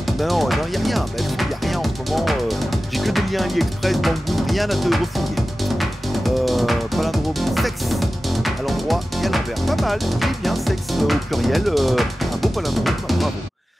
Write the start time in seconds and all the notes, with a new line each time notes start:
Already playing: sub drop
0.08 A#2, kick, closed hi-hat, ride
0.19 G2, closed hi-hat, ride
0.30 G1 G2, open hi-hat, ride
0.41 F2, closed hi-hat, mid tom, ride
0.52 D3, kick, clap, closed hi-hat, ride
0.63 closed hi-hat, ride
0.74 F1 G2, open hi-hat, ride
0.85 G2, closed hi-hat, mid tom, ride
0.96 kick, closed hi-hat, ride
1.07 G2, closed hi-hat, ride
1.18 G1 G2, open hi-hat, ride
1.29 C3, closed hi-hat, ride
1.40 G2, kick, clap, closed hi-hat, ride
1.51 closed hi-hat, ride
1.62 G1 G3, kick, open hi-hat, mid tom, ride
1.73 closed hi-hat, ride
1.84 A#2, kick, closed hi-hat, ride
1.95 G2, closed hi-hat, ride
2.06 G1 G2, open hi-hat, ride
2.17 F2, closed hi-hat, mid tom, ride
2.28 D3, kick, clap, closed hi-hat, ride
2.39 closed hi-hat, ride
2.50 G1 G2, open hi-hat, ride
2.61 G2, closed hi-hat, mid tom, ride
2.73 kick, closed hi-hat, ride
2.84 G2, closed hi-hat, ride
2.95 G1 G2, open hi-hat, ride
3.06 C3, closed hi-hat, ride
3.17 G2, kick, clap, closed hi-hat, ride
3.28 closed hi-hat, ride
3.39 G1 G3, open hi-hat, mid tom, ride
3.50 closed hi-hat, ride
3.61 A#2, kick, closed hi-hat, ride
3.72 G2, closed hi-hat, ride
3.83 G1 G2, open hi-hat, ride
3.94 F2, closed hi-hat, mid tom, ride
4.05 D3, kick, clap, closed hi-hat, ride
4.16 closed hi-hat, ride
4.27 F1 G2, open hi-hat, ride
4.38 G2, closed hi-hat, mid tom, ride
4.49 kick, closed hi-hat, ride
4.60 G2, closed hi-hat, ride
4.71 G1 G2, open hi-hat, ride
4.82 C3, closed hi-hat, ride
4.93 G2, kick, clap, closed hi-hat, ride
5.04 closed hi-hat, ride
5.15 G1 G3, kick, open hi-hat, mid tom, ride
5.26 closed hi-hat, ride
5.37 A#2, kick, closed hi-hat, ride
5.48 G2, closed hi-hat, ride
5.59 G1 G2, open hi-hat, ride
5.70 F2, closed hi-hat, mid tom, ride
5.81 D3, kick, clap, closed hi-hat, ride
5.92 closed hi-hat, ride
6.03 G1 G2, open hi-hat, ride
6.14 G2, closed hi-hat, mid tom, ride
6.25 kick, closed hi-hat, ride
6.37 F2, closed hi-hat, ride
6.48 F1 F2, open hi-hat, ride
6.59 A#2, closed hi-hat, ride
6.70 F2, kick, clap, closed hi-hat, ride
6.81 closed hi-hat, ride
6.92 F1 F3, open hi-hat, mid tom, ride
7.03 closed hi-hat, ride
7.14 G#2, kick, closed hi-hat, ride
7.25 F2, closed hi-hat, ride
7.36 F1 F3, open hi-hat, ride
7.47 D#2, closed hi-hat, mid tom, ride
7.58 C3, kick, clap, closed hi-hat, ride
7.69 closed hi-hat, ride
7.80 D#1 F2, open hi-hat, ride
7.91 F2, closed hi-hat, mid tom, ride
8.02 kick, closed hi-hat, ride
8.13 F2, closed hi-hat, ride
8.24 F1 F2, open hi-hat, ride
8.35 A#2, closed hi-hat, ride
8.46 F2, kick, clap, closed hi-hat, ride
8.57 closed hi-hat, ride
8.68 F1 F3, kick, open hi-hat, mid tom, ride
8.79 closed hi-hat, ride
8.90 G#2, kick, closed hi-hat, ride
9.01 F2, closed hi-hat, ride
9.12 F1 F3, open hi-hat, ride
9.23 D#2, closed hi-hat, mid tom, ride
9.34 C3, kick, clap, closed hi-hat, ride
9.45 closed hi-hat, ride
9.56 F1 F2, open hi-hat, ride
9.67 F2, closed hi-hat, mid tom, ride
9.78 kick, closed hi-hat, ride
9.89 F2, closed hi-hat, ride
10.00 F1 F2, open hi-hat, ride
10.11 A#2, closed hi-hat, ride
10.22 F2, kick, clap, closed hi-hat, ride
10.34 closed hi-hat, ride
10.44 F1 F3, open hi-hat, mid tom, ride
10.56 closed hi-hat, ride
10.66 G#2, kick, closed hi-hat, ride
10.78 F2, closed hi-hat, ride
10.89 F1 F3, open hi-hat, ride
11.00 D#2, closed hi-hat, mid tom, ride
11.11 C3, kick, clap, closed hi-hat, ride
11.22 closed hi-hat, ride
11.33 D#1 F2, open hi-hat, ride
11.44 F2, closed hi-hat, mid tom, ride
11.55 kick, closed hi-hat, ride
11.66 F2, closed hi-hat, ride
11.77 F1 F2, open hi-hat, ride
11.88 A#2, closed hi-hat, ride
11.99 F2, kick, clap, closed hi-hat, ride
12.10 closed hi-hat, ride
12.21 F1 F3, kick, clap, open hi-hat, mid tom, ride
12.32 closed hi-hat, ride
12.43 G#2, kick, closed hi-hat, ride
12.54 F2, closed hi-hat, ride
12.65 F1 C3, open hi-hat, ride
12.76 C3, closed hi-hat, mid tom, ride
12.87 D#3, kick, clap, closed hi-hat, ride
12.98 closed hi-hat, ride
13.09 F2, snare, open hi-hat, ride
13.20 G2, snare, closed hi-hat, mid tom, ride
13.31 G1
13.42 G2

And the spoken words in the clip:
Ben Non, non, il n'y a rien. Ben, de toute façon, il n'y a rien en ce moment. Euh, j'ai que des liens AliExpress, Banggood, rien à te refourguer. Euh, palindrome, sexe à l'endroit et à l'envers. Pas mal. Il est bien, sexe euh, au pluriel. un beau palindrome. Bravo.